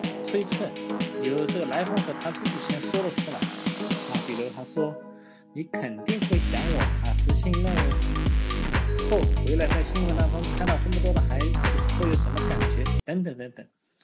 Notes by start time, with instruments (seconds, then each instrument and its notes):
Already playing: ambient pad G#3 B3 D#4 B4 G#5, riser
0.04 detuned saw bass G#1, vibraphone B4, snare, closed hi-hat
0.28 open hi-hat
0.41 detuned saw bass G#1, closed hi-hat
0.52 snare, closed hi-hat
0.76 open hi-hat
0.90 detuned saw bass G#1, synth stab G#3 D#4 B4, closed hi-hat
1.00 snare, closed hi-hat
1.14 vibraphone G#4
1.24 vibraphone G#4, open hi-hat
1.38 closed hi-hat
1.49 snare, closed hi-hat
1.62 open hi-hat
1.73 detuned saw bass F#1, open hi-hat
1.86 synth stab G#3 D#4 G#4, closed hi-hat
1.97 snare, closed hi-hat
2.11 detuned saw bass B1
2.21 open hi-hat
2.35 detuned saw bass G#1, closed hi-hat
2.45 detuned saw bass G#1, snare, closed hi-hat
2.70 snare, open hi-hat
2.83 synth stab G#3 D#4 B4, closed hi-hat
2.94 detuned saw bass A1, snare, closed hi-hat
3.18 snare, open hi-hat
3.31 detuned saw bass G#1, closed hi-hat
3.42 snare, closed hi-hat
3.56 detuned saw bass G#1
3.66 snare, open hi-hat
3.80 synth stab G#3 D#4 G#4, closed hi-hat
3.91 detuned saw bass G#1, vibraphone B4, snare, closed hi-hat
4.15 snare, open hi-hat
4.28 detuned saw bass G#1, closed hi-hat
4.77 synth stab G#3 D#4 B4
5.73 synth stab G#3 D#4 G#4
6.08 snare
6.22 snare
6.32 detuned saw bass G#1, ambient pad B3 D#4 B4, kick, closed hi-hat, crash, impact, shaker
6.46 shaker
6.57 snare, closed hi-hat, open hi-hat, shaker
6.70 closed hi-hat, shaker
6.81 fm bass G#1, kick, snare, clap, closed hi-hat, shaker
6.94 snare, shaker
7.05 closed hi-hat, open hi-hat, shaker
7.18 snare, closed hi-hat, shaker
7.29 fm bass A1, kick, closed hi-hat, shaker
7.42 fm bass G#1, closed hi-hat, shaker
7.54 closed hi-hat, open hi-hat, high woodblock, shaker
7.67 detuned saw bass G#1, closed hi-hat, shaker
7.78 vibraphone B4, kick, snare, clap, closed hi-hat, open hi-hat, shaker
7.91 kick, snare, high woodblock, shaker
8.02 closed hi-hat, open hi-hat, shaker
8.15 detuned saw bass G#1, closed hi-hat, high woodblock, shaker
8.26 detuned saw bass G#1, kick, closed hi-hat, shaker
8.41 shaker
8.50 closed hi-hat, open hi-hat, high woodblock, shaker
8.64 clap, closed hi-hat, shaker
8.74 fm bass G#1, kick, snare, clap, closed hi-hat, shaker
8.88 vibraphone G#4, shaker
8.98 detuned saw bass F#1, vibraphone G#4, closed hi-hat, open hi-hat, high woodblock, shaker
9.12 snare, closed hi-hat, shaker
9.23 kick, closed hi-hat, shaker
9.36 fm bass G#1, open hi-hat, shaker
9.47 closed hi-hat, open hi-hat, shaker
9.60 detuned saw bass F#1, closed hi-hat, shaker
9.71 kick, snare, clap, closed hi-hat, shaker
9.86 shaker
9.95 closed hi-hat, open hi-hat, high woodblock, shaker
10.09 detuned saw bass G#1, closed hi-hat, shaker
10.20 detuned saw bass G#1, kick, closed hi-hat, shaker
10.33 shaker
10.44 snare, closed hi-hat, open hi-hat, shaker
10.56 closed hi-hat, shaker
10.68 fm bass G#1, kick, snare, clap, closed hi-hat, shaker
10.82 snare, shaker
10.92 snare, closed hi-hat, open hi-hat, shaker
11.06 snare, closed hi-hat, shaker
11.16 fm bass A1, kick, closed hi-hat, shaker
11.30 fm bass G#1, snare, shaker
11.40 closed hi-hat, open hi-hat, high woodblock, shaker
11.54 detuned saw bass G#1, closed hi-hat, shaker
11.65 vibraphone B4, kick, snare, clap, closed hi-hat, open hi-hat, shaker
11.78 kick, snare, high woodblock, shaker
11.89 closed hi-hat, open hi-hat, shaker
12.02 detuned saw bass G#1, closed hi-hat, high woodblock, shaker
12.13 detuned saw bass G#1, kick, closed hi-hat, shaker
12.26 shaker
12.37 vibraphone G#4, closed hi-hat, open hi-hat, high woodblock, shaker
12.51 vibraphone G#4, clap, closed hi-hat, shaker
12.62 fm bass G#1, kick, snare, clap, closed hi-hat, shaker
12.75 shaker
12.86 fm bass B1, closed hi-hat, open hi-hat, high woodblock, shaker